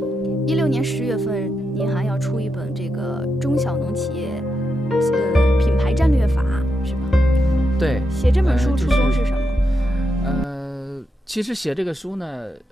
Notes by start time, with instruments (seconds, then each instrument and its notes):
Already playing: ambient pad C2 C3 G3 D#4 G4
0.02 harp C5
1.79 ambient pad F2 G#3 F4 C5, harp D5
3.57 ambient pad D#4, harp C5
4.91 harp A#4
5.13 harp C5
5.35 808-style bass C2, ambient pad D#3 G3 C4, harp D5
6.02 808-style bass C2
7.13 808-style bass C2, harp C5
8.24 808-style bass C2
8.91 808-style bass F1, ambient pad F3 G#3 C4, harp D5
9.57 808-style bass F1